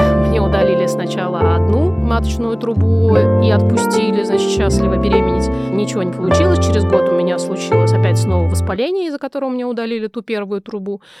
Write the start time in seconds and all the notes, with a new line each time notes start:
Already playing: D3 A3 E4
0.00 D2 F4 G4 D5
0.06 C5
0.52 D5
0.61 C5
1.41 F2 A4
1.97 D2
2.76 F#2
3.08 G3 D4
3.15 G2 F4 A4 C5
3.22 A#3
3.77 A#4
3.93 A4
4.32 G4
4.57 D2
4.66 C3 C4
4.73 C2 A#3 E4
4.80 C#5
5.13 A4
5.35 C2
6.24 F3
6.28 F2 C4 G4 D5
6.34 A4 C5
6.44 D5
6.92 C5
7.72 A2 A4
8.29 F2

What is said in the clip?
мне удалили сначала одну маточную трубу и отпустили, значит, счастливо беременеть. Ничего не получилось. Через год у меня случилось опять снова воспаление, из-за которого мне удалили ту первую трубу.